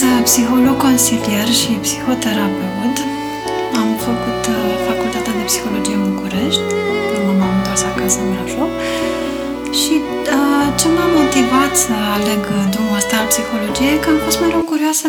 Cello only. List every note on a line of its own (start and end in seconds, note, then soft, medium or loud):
0.00 0.54 F#4 loud
0.55 0.65 F#4 medium
0.63 1.50 E4 medium
1.48 1.78 C#4 medium
1.77 2.06 D4 medium
2.05 2.35 E4 medium
2.33 2.63 D4 medium
2.61 2.91 B3 medium
2.89 3.17 C#4 medium
3.16 3.43 D4 medium
3.44 3.71 F#4 medium
3.73 3.99 E4 medium
4.00 5.72 F#4 loud
5.70 6.32 D4 medium
6.31 7.43 G#4 loud
7.42 8.45 F#4 medium
8.46 9.28 E4 loud
9.27 9.55 C#4 medium
9.53 10.07 D4 medium
10.05 10.32 F#4 medium
10.33 10.60 E4 medium
10.59 12.15 F#4 loud
12.13 12.68 G#4 medium
12.67 13.69 B4 loud
13.68 14.62 A4 loud